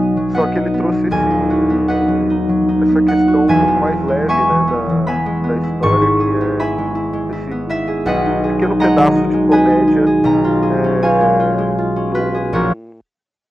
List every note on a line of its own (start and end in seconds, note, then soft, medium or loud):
0.00 1.15 B1 medium
0.00 1.16 B2 medium
0.00 0.16 F#3 medium
0.00 0.34 B3 medium
0.00 0.54 D#4 medium
0.00 1.49 F#4 medium
0.00 0.35 B4 medium
0.00 0.35 D#5 medium
0.00 0.33 F#5 medium
0.00 0.91 G#5 loud
0.17 0.91 F#3 medium
0.35 0.73 B3 medium
0.35 1.89 B4 medium
0.35 1.88 D#5 medium
0.35 1.87 F#5 medium
0.55 1.29 D#4 medium
0.74 1.69 B3 medium
0.92 2.07 F#3 medium
1.11 3.50 D#1 medium
1.11 3.51 D#2 medium
1.11 2.45 G#5 loud
1.30 1.87 D#4 medium
1.50 3.27 F#4 medium
1.70 2.87 B3 medium
1.88 2.29 D#4 medium
1.88 3.49 B4 medium
1.88 3.51 D#5 medium
1.88 3.07 F#5 loud
2.08 2.48 F#3 medium
2.30 2.67 D#4 medium
2.49 3.51 F#3 medium
2.69 3.06 D#4 medium
2.89 3.67 B3 medium
3.08 3.51 D#4 medium
3.08 3.51 F#5 loud
3.28 3.51 F#4 medium
3.48 5.85 E1 medium
3.48 5.85 E2 medium
3.48 7.40 B4 medium
3.48 4.29 E5 medium
3.48 4.28 G#5 loud
3.68 4.27 B3 medium
3.87 5.62 E4 medium
4.08 5.25 G#3 medium
4.28 4.66 B3 medium
4.28 5.07 E5 loud
4.28 5.07 G#5 medium
4.28 5.58 C#6 loud
4.50 4.88 E3 medium
4.67 5.06 B3 medium
4.89 5.85 E3 medium
5.07 5.43 B3 medium
5.07 6.59 E5 medium
5.07 6.59 G#5 medium
5.07 6.58 B5 loud
5.26 6.77 G#3 medium
5.44 6.40 B3 medium
5.63 6.00 E4 medium
5.82 8.08 G#1 medium
5.82 8.09 G#2 medium
5.82 7.09 C#6 loud
6.02 6.59 E4 medium
6.20 7.86 G#4 medium
6.41 7.50 B3 medium
6.60 6.94 E4 medium
6.60 7.69 E5 medium
6.60 9.50 G#5 medium
6.60 10.50 B5 loud
6.78 7.12 G#3 medium
6.95 7.31 E4 medium
7.13 8.78 G#3 medium
7.33 7.68 E4 medium
7.51 11.41 B3 medium
7.69 8.09 E4 medium
7.69 8.09 E5 loud
7.88 8.42 G#4 medium
8.06 10.23 B1 medium
8.06 10.23 B2 medium
8.06 9.52 B4 medium
8.06 8.80 D#5 medium
8.06 8.80 F#5 loud
8.26 8.60 D#4 medium
8.44 10.05 G#4 medium
8.62 9.14 D#4 medium
8.80 9.32 G#3 medium
8.80 9.51 D#5 loud
8.80 10.30 F#5 loud
8.80 10.04 A#5 loud
8.97 10.29 D#3 medium
9.15 9.50 D#4 medium
9.33 9.68 G#3 medium
9.51 9.86 D#4 medium
9.51 12.14 B4 medium
9.51 10.29 D#5 medium
9.51 11.01 G#5 loud
9.70 11.20 G#3 medium
9.88 10.29 D#4 medium
10.07 10.61 G#4 medium
10.24 12.55 B1 medium
10.24 12.56 B2 medium
10.24 11.54 A#5 loud
10.44 11.01 F4 medium
10.62 12.33 G#4 medium
10.84 11.95 C#4 medium
11.02 11.39 F4 medium
11.02 12.52 C#5 medium
11.02 12.57 F5 medium
11.02 12.57 G#5 loud
11.21 11.57 G#3 medium
11.40 11.77 F4 medium
11.58 12.57 G#3 medium
11.78 12.13 F4 medium
11.96 12.74 C#4 medium
12.14 12.56 F4 medium
12.14 12.57 B4 loud
12.35 12.57 G#4 medium
12.53 12.74 A#1 medium
12.53 12.74 A#2 medium
12.53 12.74 F#4 medium
12.53 12.74 A#4 medium
12.53 12.74 C#5 loud